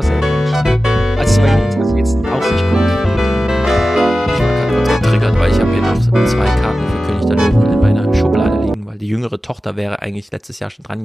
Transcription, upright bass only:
0.02 D2
0.65 A1
0.96 F#1
1.27 G1
1.59 G2
1.89 C2
2.20 E2
2.51 F2
2.94 G2
3.03 F#2
3.14 C2
3.76 E2
4.26 D#2
4.38 B1
5.01 A1
5.33 F1
5.63 F#1
5.94 A#1
6.25 B1
6.57 D2
6.88 E2
7.51 A2
7.61 G#2
7.71 E2
7.82 G#2
8.13 E2
8.45 C#2

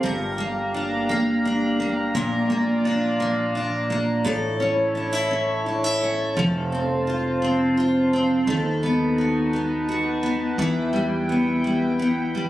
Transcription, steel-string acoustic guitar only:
Already playing: C4 F4
0.03 G2 A#4
0.38 A#3
0.74 D4
1.09 A#3
1.45 D4
1.80 A#3
2.15 A#2 A#4
2.50 A#3
2.85 D4
3.20 A#3
3.55 D4
3.90 A#3
4.25 A2 A4
4.60 C#4
4.95 D4
5.13 E4
5.31 C#4
5.66 D4
5.84 E4
6.01 C#4
6.37 F3 A4
6.72 C4
7.07 F4
7.42 C4
7.77 F4
8.13 C4
8.47 D#3 A4
8.83 B3
9.18 F#4
9.53 B3
9.89 F#4
10.23 B3
10.59 E3 E4
10.93 G3
11.29 B3
11.64 G3
11.99 B3
12.35 G3

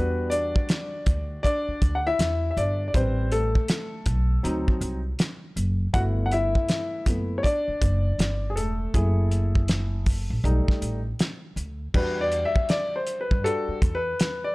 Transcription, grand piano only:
Already playing: G3 B3 D4 F#4 B4
0.30 D4 D5
1.43 D4 D5
1.95 F#5
2.07 E4 E5
2.51 E5
2.57 D4 D5
2.88 D5
2.94 G3 C4 B4 C5
3.32 A3 A4
4.43 F#3 C4 D#4
5.93 A3 B3 E4 F#4 F#5
6.26 F#5
6.32 E4 E5
7.07 A3 B3 E4
7.38 C#5
7.43 D4 D5
8.50 G#4
8.56 A3 A4
8.95 A3 E4 G#4
10.44 G3 A3 D#4
11.94 G3 D4 F#4 B4
12.21 D5
12.45 E5
12.70 D5
12.96 C5
13.21 B4
13.44 G3 D4 F#4 A4
13.95 B4
14.44 D5

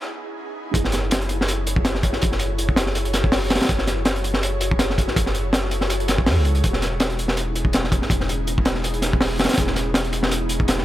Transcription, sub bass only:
0.74 F#1
2.23 F#1
3.69 F#1
5.16 F#1
6.27 F#2
6.36 C#2
6.64 E1
8.10 E1
9.58 E1

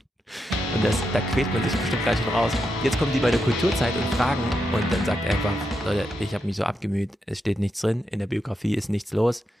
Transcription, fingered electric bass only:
0.53 F#1
0.92 F#1
1.33 F#1
1.73 F#1
1.93 A1
2.53 A1
2.93 A1
3.33 A1
3.53 E1
4.13 E1
4.52 E1
4.91 E1
5.32 D2
5.71 D2
6.11 D2
6.51 D2

